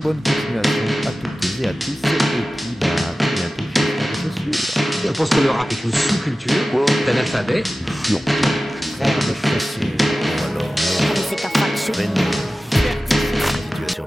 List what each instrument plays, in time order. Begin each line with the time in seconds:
Already playing: analog synth bass A1
0.25 snare, closed hi-hat
0.64 snare, closed hi-hat
0.87 snare
1.03 analog synth bass A1, kick, closed hi-hat
1.25 kick
1.42 analog synth bass C2, closed hi-hat
1.64 kick
1.81 closed hi-hat
2.04 snare
2.20 snare, closed hi-hat
2.58 closed hi-hat
2.81 snare
2.98 kick, closed hi-hat
3.20 snare
3.37 closed hi-hat
3.59 kick
3.76 snare, closed hi-hat
3.98 snare
4.14 analog synth bass D1, kick, closed hi-hat
4.37 kick
4.53 open hi-hat
4.76 snare
4.92 analog synth bass D1, closed hi-hat
5.15 closed hi-hat
5.31 snare, closed hi-hat
5.70 closed hi-hat
5.93 snare
6.09 kick, closed hi-hat
6.48 snare, closed hi-hat
6.87 snare, closed hi-hat
7.10 snare
7.26 analog synth bass A1, kick, closed hi-hat
7.49 kick
7.65 analog synth bass C2, closed hi-hat
7.88 kick
8.04 closed hi-hat
8.27 snare
8.43 snare, closed hi-hat
8.82 closed hi-hat
9.05 snare
9.21 kick, closed hi-hat
9.44 snare
9.60 closed hi-hat
9.82 kick
9.99 snare, closed hi-hat
10.22 snare
10.38 analog synth bass D1, kick, closed hi-hat
10.60 kick
10.77 open hi-hat
10.99 snare
11.16 analog synth bass E1, closed hi-hat
11.38 closed hi-hat
11.55 analog synth bass E1, snare, closed hi-hat
11.93 analog synth bass B1, closed hi-hat
12.16 analog synth bass B1, snare
12.33 kick, closed hi-hat
12.72 snare, closed hi-hat
13.11 snare, closed hi-hat
13.33 snare
13.50 analog synth bass A1, kick, closed hi-hat
13.72 kick
13.89 analog synth bass C2, closed hi-hat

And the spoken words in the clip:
bonne continuation à toutes et à tous et puis bah, à tout bientôt chez les frères de chaussures. Je pense que le rap est une sous-culture. T'es analphabète. Ferme ta gueule. Frère de chaussures. Bon alors, non. Prénom. Frère de chaussures. Situation